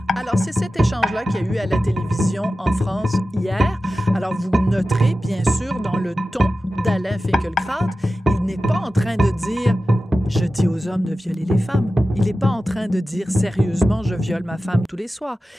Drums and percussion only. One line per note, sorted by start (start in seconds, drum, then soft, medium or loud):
0.00 taiko high soft
0.08 taiko rim medium
0.08 taiko high medium
0.08 high woodblock soft
0.23 taiko high soft
0.23 high woodblock soft
0.32 taiko low-mid loud
0.32 taiko high medium
0.32 high woodblock soft
0.47 taiko high soft
0.56 taiko low-mid medium
0.56 taiko high medium
0.56 high woodblock soft
0.71 taiko high soft
0.79 taiko medium
0.79 taiko low-mid loud
0.79 taiko mid loud
0.79 taiko high medium
0.79 high woodblock soft
1.03 taiko rim medium
1.03 taiko high medium
1.17 high woodblock soft
1.26 taiko low-mid medium
1.26 taiko mid medium
1.26 taiko high medium
1.26 high woodblock soft
1.40 taiko low-mid medium
1.40 taiko mid medium
1.49 taiko low-mid medium
1.49 taiko mid medium
1.49 taiko high medium
1.62 taiko low-mid medium
1.62 taiko mid medium
1.62 taiko high soft
1.72 taiko medium
1.72 taiko low-mid medium
1.72 taiko mid medium
1.72 taiko high medium
1.72 high woodblock medium
1.87 taiko low-mid medium
1.87 taiko mid medium
1.87 taiko high soft
1.96 taiko low-mid medium
1.96 taiko mid medium
1.96 taiko high medium
1.96 high woodblock soft
2.10 taiko low-mid medium
2.10 taiko mid medium
2.10 high woodblock soft
2.19 taiko low-mid loud
2.19 taiko mid medium
2.19 taiko high medium
2.19 high woodblock soft
2.44 taiko high medium
2.44 high woodblock soft
2.58 taiko high soft
2.66 taiko medium
2.66 taiko high medium
2.66 high woodblock medium
2.81 taiko low-mid medium
2.91 taiko high medium
3.04 taiko low-mid medium
3.04 high woodblock soft
3.13 taiko low-mid medium
3.13 taiko high medium
3.13 high woodblock soft
3.29 taiko high soft
3.37 taiko low-mid medium
3.37 taiko high medium
3.51 taiko low-mid medium
3.51 taiko high soft
3.60 taiko medium
3.60 taiko low-mid medium
3.60 taiko high medium
3.60 high woodblock medium
3.75 taiko high soft
3.84 taiko high medium
3.84 high woodblock soft
3.98 taiko low-mid medium
3.98 taiko high soft
3.98 high woodblock soft
4.07 taiko low-mid medium
4.07 taiko high medium
4.07 high woodblock soft
4.22 taiko high soft
4.31 taiko high medium
4.31 high woodblock soft
4.45 taiko high soft
4.53 taiko loud
4.53 taiko high medium
4.53 high woodblock medium
4.67 taiko mid medium
4.67 taiko high soft
4.78 taiko high medium
4.91 taiko mid loud
4.91 high woodblock soft
5.00 taiko mid loud
5.00 taiko high medium
5.00 high woodblock soft
5.15 taiko high soft
5.24 taiko mid medium
5.24 taiko high medium
5.38 taiko mid medium
5.47 taiko loud
5.47 taiko mid medium
5.47 taiko high medium
5.47 high woodblock medium
5.61 taiko high soft
5.71 taiko high medium
5.71 high woodblock soft
5.84 taiko mid medium
5.84 taiko high soft
5.84 high woodblock soft
5.93 taiko mid medium
5.93 taiko high medium
5.93 high woodblock soft
6.08 taiko high soft
6.17 taiko high medium
6.17 high woodblock soft
6.40 taiko medium
6.40 taiko low-mid medium
6.40 taiko high medium
6.40 high woodblock medium
6.64 taiko high soft
6.78 taiko low-mid medium
6.78 high woodblock soft
6.87 taiko low-mid medium
6.87 taiko high medium
6.87 high woodblock soft
7.01 taiko high soft
7.11 taiko low-mid medium
7.11 taiko high soft
7.25 taiko low-mid medium
7.25 taiko high soft
7.33 taiko rim medium
7.33 taiko medium
7.33 taiko high medium
7.33 high woodblock medium
7.57 taiko rim medium
7.57 taiko high soft
7.57 high woodblock soft
7.71 taiko high soft
7.71 high woodblock soft
7.80 taiko low-mid medium
7.80 taiko high medium
7.80 high woodblock soft
8.03 taiko low-mid loud
8.03 taiko high medium
8.17 taiko high soft
8.26 taiko medium
8.26 taiko low-mid medium
8.26 taiko mid medium
8.26 taiko high medium
8.26 high woodblock medium
8.50 taiko high medium
8.64 taiko low-mid medium
8.64 taiko mid loud
8.64 taiko high medium
8.64 high woodblock soft
8.73 taiko high medium
8.73 high woodblock soft
8.87 taiko high soft
8.96 taiko low-mid medium
8.96 taiko mid medium
8.96 taiko high medium
9.11 taiko high soft
9.19 taiko medium
9.19 taiko low-mid medium
9.19 taiko mid medium
9.19 taiko high medium
9.19 high woodblock medium
9.34 taiko high soft
9.43 taiko high medium
9.43 high woodblock soft
9.57 taiko high soft
9.57 high woodblock soft
9.66 taiko low-mid loud
9.66 taiko mid medium
9.66 taiko high medium
9.66 high woodblock soft
9.80 taiko high soft
9.89 taiko low-mid loud
9.89 taiko mid loud
9.89 taiko high medium
9.89 high woodblock soft
10.04 taiko high soft
10.12 taiko medium
10.12 taiko low-mid medium
10.12 taiko mid medium
10.12 taiko high medium
10.25 taiko low-mid medium
10.25 taiko mid medium
10.35 taiko low-mid loud
10.35 taiko mid loud
10.35 taiko high medium
10.58 taiko low-mid loud
10.58 taiko mid loud
10.58 taiko high medium
10.82 taiko high soft
10.96 taiko high soft
11.05 taiko high medium
11.28 taiko high soft
11.42 taiko high soft
11.51 taiko low-mid loud
11.51 taiko mid medium
11.51 taiko high medium
11.74 taiko low-mid loud
11.74 taiko mid loud
11.74 taiko high soft
11.88 taiko high soft
11.97 taiko medium
11.97 taiko low-mid medium
11.97 taiko mid medium
11.97 taiko high medium
12.11 taiko low-mid medium
12.11 taiko mid medium
12.20 taiko low-mid medium
12.20 taiko mid medium
12.20 taiko high soft
12.34 taiko high medium
12.43 taiko low-mid medium
12.43 taiko mid medium
12.43 taiko high medium
12.67 taiko high medium
12.81 taiko high soft
12.90 taiko high medium
13.13 taiko high soft
13.28 taiko high medium
13.36 taiko low-mid loud
13.36 taiko mid medium
13.36 taiko high medium
13.59 taiko low-mid medium
13.59 taiko mid loud
13.59 taiko high medium
13.73 taiko high medium
13.82 taiko medium
13.82 taiko low-mid loud
13.82 taiko mid medium
13.82 taiko high medium
14.05 taiko low-mid medium
14.05 taiko mid medium
14.05 taiko high soft
14.19 taiko low-mid medium
14.19 taiko mid medium
14.19 taiko high medium
14.28 taiko high medium
14.51 taiko high medium
14.65 taiko high soft
14.74 taiko low-mid medium
14.74 taiko mid medium
14.74 taiko high medium